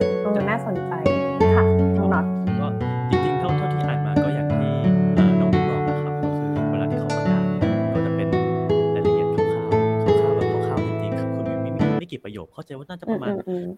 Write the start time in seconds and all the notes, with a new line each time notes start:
Already playing: F#3 A4
0.01 C#5
0.40 C#3
0.75 F#4
1.06 C#5
1.10 C#4
1.40 F#2 A4
1.79 C#4
2.13 C#4
2.47 A2
2.81 B2
3.13 C#3 F#4
3.49 D3
3.83 D4
4.16 D4
4.50 A2
4.84 F#3
5.17 F#3 E4
5.53 D3 F#4
5.87 D4
6.23 D4
6.56 A2
6.91 B3
7.09 D4
7.25 F#3
7.61 A2 E3 C4 E4
7.95 E3
8.32 F#4
8.69 G#4
9.05 G#4
9.38 A4
9.71 A2 A4
10.06 E3 G#4
10.41 F#4
10.77 E4
11.11 C4
11.46 C4
11.79 D3 A3 B3 D4 E4